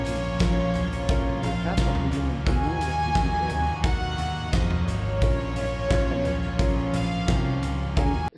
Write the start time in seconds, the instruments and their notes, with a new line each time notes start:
Already playing: picked electric bass A#1, string section F3 A#3 C#4 F4, grand piano C#4 F4 A#4, violin section C#5
0.04 overdriven electric guitar A#3 C#4 F4, closed hi-hat, tambourine
0.23 tambourine
0.39 picked electric bass A#1, overdriven electric guitar F3 A#3 C#4 F4, grand piano C#4 F4 A#4, kick, snare, closed hi-hat, tambourine
0.74 closed hi-hat, floor tom, tambourine
0.93 closed hi-hat
1.08 overdriven electric guitar A#2 F3 A#3 C#4 F4, grand piano C#4 F4 A#4, kick, closed hi-hat, tambourine
1.42 picked electric bass A#1, violin section F5, closed hi-hat, tambourine
1.60 tambourine
1.76 picked electric bass C2, overdriven electric guitar F3 A#3 C#4 F4, grand piano C#4 F4 A#4, kick, snare, closed hi-hat, tambourine
1.95 floor tom
2.11 picked electric bass C#2, overdriven electric guitar A#3 C#4 F4, closed hi-hat, tambourine
2.45 picked electric bass D#2, grand piano A#2 D#4 F#4 A#4, string section D#3 F#4, overdriven electric guitar D#3 A#3 D#4 F#4, violin section G#5, kick, closed hi-hat, tambourine
2.64 tambourine
2.80 overdriven electric guitar A#3 D#4 F#4, closed hi-hat, tambourine
2.99 tambourine
3.14 picked electric bass D#2, overdriven electric guitar D#3 A#3 D#4 F#4, grand piano D#4 F#4 A#4, kick, snare, closed hi-hat, tambourine
3.49 closed hi-hat, floor tom, tambourine
3.67 tambourine
3.83 overdriven electric guitar D#3 A#3 D#4 F#4, grand piano D#4 F#4 A#4, violin section F#5, kick, closed hi-hat, tambourine
4.18 picked electric bass D#2, closed hi-hat, tambourine
4.37 tambourine
4.51 picked electric bass F2, overdriven electric guitar D#3 A#3 D#4 F#4, grand piano D#4 F#4 C5, violin section D#5, kick, snare, closed hi-hat, tambourine
4.71 floor tom
4.86 picked electric bass G#1, overdriven electric guitar A#3 D#4 F#4, violin section C#5, closed hi-hat, tambourine
5.19 picked electric bass A#1, overdriven electric guitar A#2 F3 A#3 C#4 F4, string section F3 C#4 F4, grand piano C#4 F4 A#4, kick, closed hi-hat, tambourine
5.39 tambourine
5.55 overdriven electric guitar A#3 C#4 F4, closed hi-hat, tambourine
5.89 picked electric bass A#1, overdriven electric guitar F3 A#3 C#4 F4, grand piano C#4 F4 C#5, kick, snare, closed hi-hat, tambourine
6.23 overdriven electric guitar A#3 C#4 F4, closed hi-hat, floor tom, tambourine
6.43 tambourine
6.58 overdriven electric guitar A#2 F3 A#3 C#4 F4, grand piano C#4 F4 A#4, kick, closed hi-hat, tambourine
6.93 picked electric bass A#1, violin section F5, closed hi-hat, tambourine
7.11 tambourine
7.27 picked electric bass C2, overdriven electric guitar F3 A#3 C#4 F4, grand piano C4 F4 A#4, kick, snare, closed hi-hat, tambourine
7.34 grand piano C#4
7.61 picked electric bass C#2, overdriven electric guitar A#3 C#4 F4, closed hi-hat, tambourine
7.95 picked electric bass D#2, grand piano A#2 D#4 F#4 A#4, overdriven electric guitar D#3 A#3 D#4 F#4, string section D#3 A#3 F#4, violin section G#5, kick, closed hi-hat, tambourine
8.14 tambourine